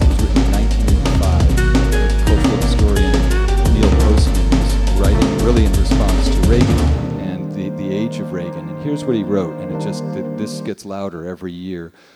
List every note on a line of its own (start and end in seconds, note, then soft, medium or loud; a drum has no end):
0.01 0.90 G#1 loud
0.01 3.45 F#3 medium
0.01 3.45 A#3 medium
0.01 3.45 A#4 medium
0.01 kick loud
0.01 closed hi-hat medium
0.01 closed hi-hat loud
0.11 snare soft
0.11 cabasa soft
0.19 kick medium
0.19 closed hi-hat medium
0.19 ride medium
0.19 cabasa medium
0.28 snare soft
0.35 0.42 B2 medium
0.35 0.42 D#3 medium
0.35 0.42 F#3 medium
0.35 0.43 A#3 medium
0.35 snare loud
0.35 closed hi-hat medium
0.46 snare medium
0.46 cabasa soft
0.53 closed hi-hat medium
0.53 ride medium
0.53 cabasa medium
0.63 closed hi-hat soft
0.71 closed hi-hat medium
0.80 snare soft
0.80 closed hi-hat soft
0.80 cabasa soft
0.88 1.22 F#1 medium
0.88 kick loud
0.88 closed hi-hat medium
0.88 ride medium
0.88 cabasa medium
0.95 1.72 B2 medium
0.95 1.73 D#3 medium
0.95 1.73 F#3 medium
1.00 1.74 A#3 medium
1.05 snare loud
1.05 closed hi-hat medium
1.05 closed hi-hat loud
1.15 kick medium
1.15 snare soft
1.23 1.39 D#2 medium
1.23 snare medium
1.23 closed hi-hat medium
1.23 open hi-hat medium
1.23 ride medium
1.23 cabasa medium
1.32 snare soft
1.32 closed hi-hat soft
1.40 2.43 G#1 loud
1.40 kick loud
1.40 closed hi-hat medium
1.50 snare medium
1.50 snare soft
1.50 cabasa soft
1.57 1.84 F#4 medium
1.57 closed hi-hat medium
1.57 ride medium
1.57 cabasa medium
1.74 1.80 B2 medium
1.74 1.81 D#3 medium
1.74 1.81 F#3 medium
1.74 1.81 A#3 medium
1.74 snare loud
1.74 closed hi-hat medium
1.84 closed hi-hat soft
1.84 cabasa soft
1.92 2.08 G#4 medium
1.92 snare medium
1.92 closed hi-hat medium
1.92 ride medium
1.92 cabasa medium
2.10 closed hi-hat medium
2.19 closed hi-hat soft
2.19 cabasa soft
2.27 2.33 D#4 medium
2.27 kick loud
2.27 snare soft
2.27 closed hi-hat medium
2.27 ride medium
2.27 cabasa medium
2.35 2.59 B2 loud
2.35 2.60 D#3 medium
2.35 2.60 F#3 medium
2.35 2.60 A#3 loud
2.35 2.41 D#4 medium
2.44 snare loud
2.44 closed hi-hat medium
2.44 closed hi-hat loud
2.60 2.77 G#1 medium
2.60 2.67 B2 medium
2.60 2.67 D#3 medium
2.60 2.68 F#3 medium
2.60 2.68 A#3 medium
2.60 closed hi-hat medium
2.60 open hi-hat medium
2.60 ride medium
2.60 cabasa medium
2.71 snare medium
2.71 closed hi-hat soft
2.79 3.47 G#1 loud
2.79 kick loud
2.79 closed hi-hat medium
2.89 snare soft
2.89 cabasa soft
2.96 3.17 G#4 medium
2.96 kick medium
2.96 closed hi-hat medium
2.96 ride medium
2.96 cabasa medium
3.05 snare soft
3.12 3.19 B2 medium
3.12 3.19 D#3 medium
3.12 3.20 F#3 medium
3.12 3.20 A#3 medium
3.12 snare loud
3.12 closed hi-hat medium
3.23 snare medium
3.23 cabasa soft
3.31 3.47 F#4 loud
3.31 closed hi-hat medium
3.31 ride medium
3.31 cabasa medium
3.48 3.82 G1 loud
3.48 6.92 F3 medium
3.48 6.92 A#3 medium
3.48 3.54 G4 medium
3.48 6.92 A4 medium
3.48 closed hi-hat medium
3.57 3.63 G4 medium
3.57 snare soft
3.57 closed hi-hat soft
3.57 cabasa soft
3.64 3.89 A#2 medium
3.64 3.90 D3 medium
3.64 3.90 F3 medium
3.64 3.91 G3 medium
3.64 kick loud
3.64 closed hi-hat medium
3.64 ride medium
3.64 cabasa medium
3.83 4.16 C2 medium
3.83 snare loud
3.83 closed hi-hat medium
3.83 closed hi-hat loud
3.91 3.98 A#2 medium
3.91 3.98 D3 medium
3.91 3.99 F3 medium
3.91 3.99 A#3 loud
3.91 kick medium
3.91 snare soft
3.99 4.06 A#2 loud
3.99 4.06 D3 medium
3.99 4.06 F3 medium
3.99 4.07 A3 loud
3.99 snare medium
3.99 closed hi-hat medium
3.99 open hi-hat medium
3.99 ride medium
3.99 cabasa medium
4.10 snare soft
4.10 closed hi-hat soft
4.17 5.20 G1 loud
4.17 kick loud
4.17 closed hi-hat loud
4.17 closed hi-hat medium
4.27 snare soft
4.27 cabasa soft
4.35 closed hi-hat medium
4.35 ride medium
4.35 cabasa medium
4.51 4.58 A#2 medium
4.51 4.58 D3 medium
4.51 4.59 F3 medium
4.51 4.59 A3 medium
4.51 snare loud
4.51 closed hi-hat loud
4.51 closed hi-hat medium
4.62 closed hi-hat soft
4.62 cabasa soft
4.69 snare medium
4.69 closed hi-hat medium
4.69 ride medium
4.69 cabasa medium
4.87 closed hi-hat loud
4.96 closed hi-hat soft
4.96 cabasa soft
5.04 kick loud
5.04 snare medium
5.04 closed hi-hat medium
5.04 ride medium
5.04 cabasa medium
5.12 5.37 A#2 loud
5.12 5.37 D3 medium
5.12 5.37 F3 medium
5.12 5.38 A3 loud
5.22 snare loud
5.22 closed hi-hat medium
5.22 closed hi-hat loud
5.38 5.55 G1 medium
5.38 5.45 A#2 medium
5.38 5.45 D3 medium
5.38 5.45 F3 medium
5.38 5.46 A3 medium
5.38 closed hi-hat medium
5.38 open hi-hat medium
5.38 ride medium
5.38 cabasa medium
5.49 snare medium
5.49 closed hi-hat soft
5.56 6.25 G1 loud
5.56 kick loud
5.56 closed hi-hat medium
5.56 closed hi-hat loud
5.66 snare soft
5.66 cabasa soft
5.74 kick medium
5.74 closed hi-hat medium
5.74 ride medium
5.74 cabasa medium
5.84 snare soft
5.90 5.97 A#2 medium
5.90 5.97 D3 medium
5.90 5.97 F3 medium
5.90 5.98 A3 medium
5.90 snare loud
5.90 closed hi-hat medium
5.90 closed hi-hat loud
6.01 snare medium
6.01 cabasa soft
6.08 snare medium
6.08 closed hi-hat medium
6.08 ride medium
6.08 cabasa medium
6.13 snare medium
6.13 closed hi-hat medium
6.18 snare loud
6.18 closed hi-hat soft
6.18 closed hi-hat medium
6.26 6.59 G1 loud
6.26 snare loud
6.26 closed hi-hat medium
6.26 closed hi-hat loud
6.35 closed hi-hat soft
6.35 cabasa soft
6.42 6.67 A#2 medium
6.42 6.67 D3 medium
6.42 6.68 F3 medium
6.42 6.68 G3 medium
6.42 kick loud
6.42 snare soft
6.42 closed hi-hat medium
6.42 high tom medium
6.42 ride medium
6.42 cabasa medium
6.52 snare loud
6.52 snare soft
6.52 closed hi-hat medium
6.61 6.76 G2 medium
6.61 snare loud
6.61 closed hi-hat loud
6.61 mid tom medium
6.69 6.75 A#2 medium
6.69 6.76 D3 medium
6.69 6.76 F3 medium
6.69 6.76 A#3 loud
6.69 kick medium
6.69 snare soft
6.69 closed hi-hat medium
6.69 mid tom medium
6.69 cabasa soft
6.77 6.94 D2 medium
6.77 6.83 A#2 loud
6.77 6.84 D3 medium
6.77 6.84 F3 medium
6.77 6.84 A3 loud
6.77 snare loud
6.77 closed hi-hat medium
6.77 open hi-hat medium
6.77 ride medium
6.77 cabasa medium
6.87 closed hi-hat soft
6.87 mid tom medium
6.93 9.69 D#3 medium
6.93 10.68 D#3 medium
6.93 9.70 G3 medium
6.93 10.68 A#3 medium
6.93 9.71 A#3 medium
6.93 10.68 D4 medium
6.93 10.68 C5 medium
6.98 9.72 D4 medium
7.05 cabasa soft
8.17 cabasa medium
8.51 cabasa medium
8.86 cabasa soft
9.13 cabasa soft
9.21 cabasa medium
9.55 cabasa medium
9.70 10.68 D#3 medium
9.70 10.68 G3 medium
9.70 10.68 A#3 medium
9.75 10.68 D4 medium
9.82 cabasa soft
9.90 cabasa medium
10.17 cabasa soft
10.25 cabasa soft
10.51 cabasa soft
10.59 cabasa medium